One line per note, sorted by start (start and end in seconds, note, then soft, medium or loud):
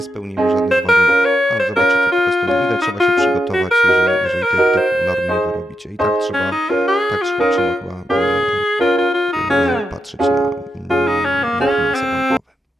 0.37 0.61 C4 medium
0.37 0.62 D#4 medium
0.37 0.62 G#4 medium
0.71 0.79 C5 loud
0.88 1.26 A#4 loud
1.07 1.32 C#4 medium
1.07 1.32 F4 medium
1.07 1.32 A#4 medium
1.25 1.59 C#5 medium
1.59 1.67 C5 medium
1.76 2.01 C#4 medium
1.76 2.02 F4 medium
1.76 2.09 A#4 loud
1.76 2.02 C#5 medium
2.12 2.45 F4 loud
2.47 2.72 C#4 medium
2.47 2.80 F4 medium
2.47 2.72 F4 medium
2.47 2.72 C#5 medium
2.82 2.90 D#4 medium
3.00 3.33 F4 loud
3.17 3.42 C#4 medium
3.17 3.42 F4 medium
3.17 3.43 G#4 medium
3.53 3.61 F#4 medium
3.71 4.08 A#4 loud
3.88 4.13 D#4 medium
3.88 4.13 F#4 medium
3.88 4.13 A#4 medium
4.07 4.26 C#5 medium
4.25 4.44 C5 medium
4.42 4.76 A#4 loud
4.58 4.83 D#4 medium
4.58 4.83 F#4 medium
4.58 4.83 A#4 medium
4.77 5.43 C5 medium
5.28 5.53 D#4 medium
5.28 5.54 G#4 medium
5.28 5.54 C5 medium
5.99 6.24 D#4 medium
5.99 6.24 G#4 medium
5.99 6.24 C5 loud
6.33 6.51 C#4 medium
6.52 6.71 D#4 medium
6.69 6.94 C#4 medium
6.69 6.87 F4 medium
6.69 6.94 F4 medium
6.69 6.94 A#4 medium
6.88 7.23 G#4 medium
7.22 7.39 F4 medium
7.39 7.64 C#4 medium
7.39 7.57 D#4 medium
7.39 7.64 F4 medium
7.39 7.64 A#4 medium
7.57 7.74 F4 medium
8.09 8.34 C#4 medium
8.09 8.34 F4 medium
8.09 8.78 G#4 medium
8.09 8.35 A#4 medium
8.79 9.04 C#4 medium
8.79 9.04 F4 medium
8.79 8.97 F4 medium
8.79 9.05 A#4 medium
8.98 9.13 F4 medium
9.14 9.32 F4 medium
9.33 9.49 D#4 medium
9.49 9.74 C#4 medium
9.49 9.84 C#4 medium
9.49 9.74 F4 medium
9.49 9.75 G#4 medium
10.19 10.44 C#4 medium
10.19 10.44 F4 medium
10.19 10.45 G#4 loud
10.90 11.14 C#4 medium
10.90 11.09 F4 medium
10.90 11.15 F4 medium
10.90 11.15 G#4 medium
11.07 11.26 D#4 medium
11.25 11.45 C#4 medium
11.43 11.60 A#3 medium
11.59 11.84 C#4 medium
11.59 11.96 C#4 medium
11.59 11.85 F4 medium
11.59 11.85 G#4 medium
11.95 12.37 C4 loud
12.30 12.37 C4 medium
12.30 12.37 F4 medium
12.30 12.37 A4 medium